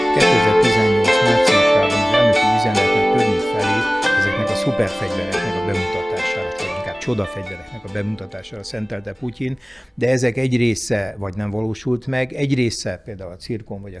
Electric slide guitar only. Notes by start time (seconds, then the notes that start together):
0.23 A4
0.65 A4
1.08 C5
1.52 D5
1.83 E5
2.14 D5
2.36 F#5
2.78 A4
3.20 A4
3.64 B4
4.06 C5
4.26 D5
5.34 A4
5.75 A4
6.19 C5
6.63 D5
6.86 D5
6.95 E5
7.24 D5
7.46 F#5
7.90 A4
8.31 A4
8.72 C5
9.15 B4